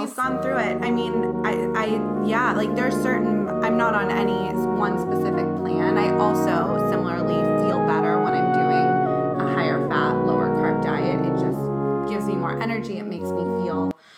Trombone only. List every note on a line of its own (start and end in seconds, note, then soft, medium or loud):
0.25 0.76 F#3 soft
0.79 1.32 F#3 soft
1.33 1.85 F#3 soft
1.86 2.39 G#3 soft
2.41 3.47 G#3 soft
3.46 3.99 F#3 soft
3.99 4.51 F#3 soft
4.52 4.81 F#3 soft
4.79 5.08 F3 soft
5.06 5.59 D#3 soft
5.59 6.63 D#3 soft
6.66 7.00 D#3 soft
7.20 7.69 D#3 medium
7.74 8.26 D#3 medium
8.26 9.32 C#3 medium
9.34 9.89 C#3 medium
9.88 10.96 D#3 soft
10.96 11.54 D#3 soft
11.52 12.90 C#3 soft
13.18 13.44 F#3 soft
13.45 13.72 F#3 soft
13.72 13.91 F#3 soft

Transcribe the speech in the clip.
you've gone through it i mean i i yeah like there's certain i'm not on any one specific plan i also similarly feel better when i'm doing a higher fat lower carb diet it just gives me more energy it makes me feel